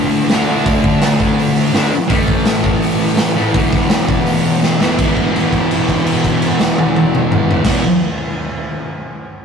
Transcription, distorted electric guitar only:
0.00 0.28 D3 medium
0.00 0.32 A3 loud
0.00 0.32 D4 loud
0.30 0.46 D3 medium
0.30 0.49 A3 medium
0.30 0.49 D4 medium
0.47 1.72 D3 medium
0.47 1.74 A3 medium
0.52 1.75 D4 medium
1.73 1.91 D3 medium
1.73 1.92 A3 medium
1.73 1.93 D4 medium
2.08 3.34 A2 medium
2.08 3.37 E3 loud
2.12 3.34 A3 loud
3.36 3.55 A2 medium
3.36 3.57 E3 medium
3.36 3.53 A3 medium
3.53 4.78 E2 medium
3.53 4.80 B2 medium
3.58 4.79 E3 loud
4.80 4.98 B2 medium
4.80 4.97 E3 medium
4.84 4.97 E2 medium
4.99 7.64 E2 medium
4.99 7.66 B2 loud
5.03 7.67 E3 loud
7.64 7.81 E2 medium
7.64 7.82 B2 loud
7.64 7.82 E3 loud

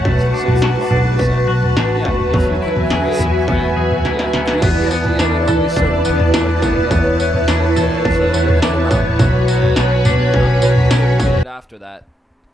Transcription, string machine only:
0.00 2.30 F#5 medium
0.05 2.32 F#4 medium
0.05 4.58 B4 medium
0.05 2.31 A5 medium
2.34 4.60 F#4 medium
2.34 4.61 E5 medium
2.34 4.60 G#5 medium
4.62 9.16 E4 medium
4.62 9.16 B4 medium
4.62 6.89 D5 medium
4.62 9.16 A5 medium
6.90 11.43 C#5 medium
9.19 11.43 F#4 medium
9.19 11.43 B4 medium
9.19 11.43 B5 medium

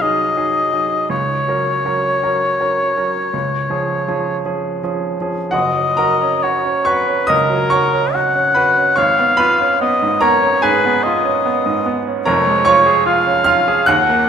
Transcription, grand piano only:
0.00 1.13 C2 soft
0.00 0.02 F#3 soft
0.00 0.34 F#3 soft
0.00 0.03 D#4 soft
0.00 0.34 D#4 soft
0.00 0.03 G#4 soft
0.00 0.34 G#4 soft
0.37 0.69 F#3 soft
0.37 0.69 D#4 soft
0.37 0.69 G#4 soft
0.73 1.06 F#3 soft
0.73 1.06 D#4 soft
0.73 1.07 G#4 soft
1.10 1.46 C#2 soft
1.48 1.81 F#3 soft
1.48 1.82 C#4 soft
1.48 1.82 A#4 soft
1.85 2.19 F#3 soft
1.85 2.19 C#4 soft
1.85 2.19 A#4 soft
2.23 2.56 F#3 soft
2.23 2.56 C#4 soft
2.23 2.56 A#4 soft
2.60 2.93 F#3 soft
2.60 2.93 C#4 soft
2.60 2.93 A#4 soft
2.97 3.30 F#3 soft
2.97 3.30 C#4 soft
2.97 3.30 A#4 soft
3.33 3.69 C#2 soft
3.70 4.03 F3 soft
3.70 4.03 C#4 soft
3.70 4.03 G#4 soft
4.08 4.41 F3 soft
4.08 4.41 C#4 soft
4.08 4.41 G#4 soft
4.45 4.79 F3 soft
4.45 4.79 C#4 soft
4.45 4.79 G#4 soft
4.83 5.17 F3 soft
4.83 5.17 C#4 soft
4.83 5.17 G#4 soft
5.21 5.50 F3 soft
5.21 5.50 C#4 soft
5.21 5.50 G#4 soft
5.51 7.25 F#1 soft
5.51 5.95 F#4 medium
5.51 5.97 F#5 medium
5.77 6.12 F#3 soft
5.97 6.34 F#4 medium
5.97 6.82 A#4 medium
5.97 6.85 A#5 medium
6.22 6.56 C#4 soft
6.44 6.78 F#4 medium
6.65 6.99 C#4 soft
6.85 7.21 F#4 soft
6.85 7.26 C#5 medium
6.85 7.28 C#6 medium
7.08 7.42 C#4 soft
7.27 7.63 C#2 soft
7.27 7.68 D#5 medium
7.27 7.71 D#6 loud
7.50 7.84 F#3 soft
7.70 8.06 F#4 soft
7.70 8.51 C#5 medium
7.70 8.55 C#6 medium
7.93 8.27 C#4 medium
8.15 8.48 F#4 medium
8.35 8.69 C#4 soft
8.55 8.90 F#4 soft
8.55 8.94 B4 medium
8.55 8.97 B5 medium
8.78 8.98 C#4 soft
8.96 10.60 G#1 medium
8.96 9.36 C#5 medium
8.96 9.38 C#6 medium
9.19 9.52 B3 soft
9.37 9.72 F4 medium
9.37 10.18 B4 medium
9.37 10.21 B5 medium
9.61 9.93 C#4 soft
9.81 10.14 B3 medium
10.02 10.35 G#2 soft
10.21 10.56 B3 medium
10.21 10.60 A#4 medium
10.21 10.63 A#5 medium
10.43 10.76 C#4 medium
10.62 10.96 G#2 medium
10.62 11.81 G#4 medium
10.62 11.85 G#5 medium
10.86 11.17 B3 medium
11.06 11.37 F4 medium
11.25 11.57 C#4 medium
11.46 11.78 B3 medium
11.66 11.98 G#2 soft
11.86 12.18 B3 medium
12.07 12.27 C#4 soft
12.25 13.85 F1 medium
12.25 13.85 F2 medium
12.25 12.64 A#4 medium
12.25 12.66 A#5 medium
12.47 12.79 G#3 medium
12.65 12.99 F4 medium
12.65 13.42 C#5 medium
12.65 13.46 C#6 loud
12.86 13.18 G#4 medium
13.06 13.38 F4 medium
13.27 13.60 C#4 medium
13.44 13.80 F4 medium
13.44 13.85 F5 medium
13.44 13.87 F6 loud
13.68 13.89 G#4 medium
13.86 14.28 D#2 medium
13.86 14.28 F#5 medium
13.86 14.28 F#6 loud
14.09 14.28 A#3 medium

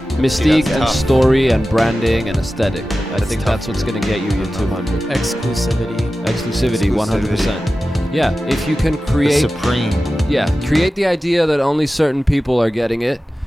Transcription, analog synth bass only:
0.10 0.21 D2 loud
0.38 0.49 D2 medium
0.66 0.77 D2 medium
0.94 1.05 D2 loud
1.08 1.19 D2 loud
1.22 1.33 D2 loud
1.50 1.61 D2 loud
1.78 1.89 D2 loud
2.06 2.17 D2 loud
2.34 2.45 G1 loud
2.62 2.73 G1 loud
2.90 3.01 G1 loud
3.18 3.29 G1 loud
3.32 3.43 G1 loud
3.47 3.57 G1 loud
3.75 3.85 G1 loud
4.03 4.13 G1 loud
4.31 4.41 G1 loud
4.59 4.69 A#1 loud
4.87 4.97 A#1 loud
5.15 5.25 A#1 loud
5.43 5.53 A#1 loud
5.57 5.67 A#1 medium
5.71 5.81 A#1 loud
5.99 6.10 A#1 loud
6.27 6.38 A#1 loud
6.55 6.66 A#1 loud
6.83 6.94 F1 loud
7.11 7.22 F1 loud
7.39 7.50 F1 loud
7.67 7.78 F1 loud
7.81 7.92 F1 loud
7.95 8.06 F1 loud
8.23 8.34 F1 medium
8.51 8.62 F1 loud
8.79 8.90 F1 loud
9.07 9.18 D2 loud
9.35 9.46 D2 loud
9.63 9.74 D2 medium
9.91 10.02 D2 loud
10.05 10.16 D2 loud
10.19 10.30 D2 loud
10.47 10.58 D2 loud
10.76 10.86 D2 loud

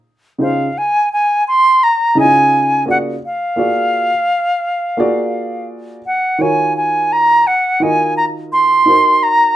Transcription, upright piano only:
0.38 0.66 C#3 medium
0.38 0.67 D#4 medium
0.38 0.67 F4 medium
0.38 0.67 G#4 medium
0.38 0.68 C5 medium
2.15 3.16 C#3 medium
2.15 3.16 D#4 medium
2.15 2.24 E4 medium
2.15 2.86 G#4 medium
2.15 3.17 D#5 medium
2.23 2.85 F4 medium
2.86 3.13 A#3 medium
2.86 3.14 F4 medium
2.86 3.14 F#4 medium
2.86 3.14 G#4 medium
2.86 3.15 D5 medium
3.56 4.09 A#3 medium
3.56 4.10 F4 medium
3.56 4.10 F#4 medium
3.56 4.10 G#4 medium
3.56 4.11 D5 medium
4.97 5.98 A#3 medium
4.97 5.99 F4 medium
4.97 5.99 F#4 medium
4.97 5.99 G#4 medium
4.97 6.00 D5 medium
6.38 7.39 D#3 medium
6.38 7.40 F4 medium
6.38 7.40 F#4 medium
6.38 7.41 A#4 medium
6.38 7.41 C#5 medium
7.80 8.81 D#3 medium
7.80 8.81 F4 medium
7.80 8.81 F#4 medium
7.80 8.82 A#4 medium
7.80 8.82 D#5 medium
8.86 9.55 D#4 medium
8.86 9.55 F#4 medium
8.86 9.55 A#4 medium
8.86 9.55 C5 medium

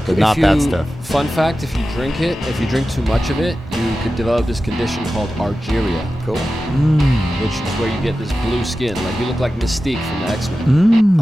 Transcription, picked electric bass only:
0.00 0.24 E1 medium
0.44 0.90 E1 medium
1.09 1.32 E1 medium
1.43 1.66 E1 medium
1.75 1.98 A1 medium
2.09 2.31 D2 medium
2.42 3.08 C2 medium
3.06 3.52 E1 medium
3.73 3.95 E1 medium
4.06 4.28 E1 medium
4.39 4.61 E1 medium
4.72 4.94 E2 medium
5.05 5.50 E1 medium
5.70 6.15 E1 medium
6.35 6.58 E1 medium
6.68 6.91 B1 medium
7.01 7.23 C2 medium
7.32 7.55 G1 medium
7.66 8.11 F#1 medium
8.31 8.76 E1 medium
8.97 9.19 E1 medium
9.30 9.53 E1 medium
9.62 9.84 E1 medium
9.95 10.18 E2 medium
10.28 10.73 E1 medium

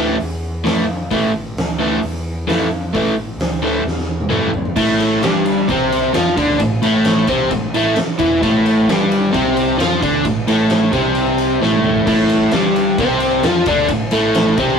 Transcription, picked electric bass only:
0.00 0.16 D2 medium
0.21 0.63 E2 medium
0.65 1.08 F2 medium
1.11 1.53 A1 medium
1.56 1.99 D2 loud
2.03 2.45 E2 medium
2.47 2.90 F2 medium
2.95 3.37 A1 medium
3.38 3.81 D2 loud
3.84 4.27 E2 medium
4.31 4.73 F2 medium
4.76 5.19 A1 medium
5.22 5.65 G1 loud
5.68 6.11 C2 loud
6.15 6.36 F2 loud
6.37 6.58 D2 loud
6.60 6.81 A1 medium
6.84 7.26 A1 medium
7.28 7.49 C2 loud
7.51 7.72 A1 medium
7.75 7.96 A1 medium
7.99 muted picked electric bass stroke soft
8.20 8.41 E2 loud
8.43 8.85 A1 medium
8.87 9.30 G1 loud
9.34 9.76 C2 loud
9.79 10.00 F2 loud
10.02 10.23 D2 loud
10.25 10.46 A1 medium
10.47 10.90 A1 medium
10.93 11.57 C2 loud
11.62 12.04 A1 loud
12.07 12.50 A1 loud
12.51 12.94 G1 loud
12.99 13.41 C2 loud
13.42 13.64 F2 loud
13.67 13.88 D2 medium
13.89 14.11 A1 medium
14.11 14.54 A1 loud
14.57 14.79 C2 loud

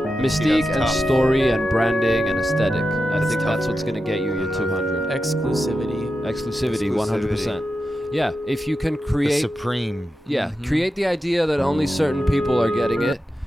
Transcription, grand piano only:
0.04 2.65 G#2 soft
0.28 0.64 D#3 soft
0.50 0.86 A#3 soft
0.73 1.08 C#4 soft
0.95 1.29 F#4 soft
1.16 1.51 A#4 soft
1.39 1.73 F#4 soft
1.60 1.95 A#4 soft
1.81 2.16 F#4 soft
2.04 2.39 C#4 soft
2.26 2.61 A#3 soft
2.49 2.83 D#3 soft
2.69 5.44 G#2 soft
2.92 3.26 A#3 soft
3.14 3.49 D#3 soft
3.35 3.70 C#4 soft
3.58 3.93 F#4 soft
3.81 4.17 A#4 soft
4.04 4.40 F#4 soft
4.27 4.64 A#4 soft
4.50 4.88 F#4 soft
4.74 5.13 C#4 soft
4.98 5.38 A#3 soft
5.23 5.48 D#3 soft
5.43 11.53 C#2 soft
5.43 11.53 B3 soft
5.43 11.54 D#4 soft
5.43 11.54 F#4 soft
5.43 11.54 G#4 soft
11.57 13.13 F#1 soft
11.57 13.13 F#2 soft
12.97 13.13 C#3 soft

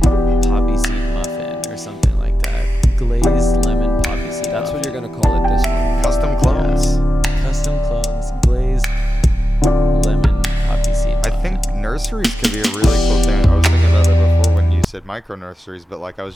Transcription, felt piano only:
0.01 3.19 E3 medium
0.01 3.19 B3 medium
0.01 0.11 F#4 soft
0.06 3.21 D5 medium
0.11 3.23 G4 medium
3.21 5.19 E3 medium
3.21 5.19 B3 medium
3.21 5.20 G4 medium
3.26 5.21 D5 medium
5.23 6.43 E3 medium
5.23 6.44 B3 medium
5.23 6.44 G4 medium
5.23 6.03 D5 medium
5.23 5.43 A5 medium
5.44 5.63 G5 medium
5.64 6.01 E5 medium
6.04 6.41 D5 medium
6.42 9.59 D3 medium
6.42 9.60 C4 medium
6.42 9.60 F4 medium
6.47 9.61 D5 medium
9.62 12.79 D3 medium
9.62 12.80 C4 medium
9.62 12.80 F4 medium
9.67 12.81 D5 medium
12.82 14.85 E3 medium
12.82 14.85 B3 medium
12.82 14.85 G4 medium
12.87 14.85 D5 medium

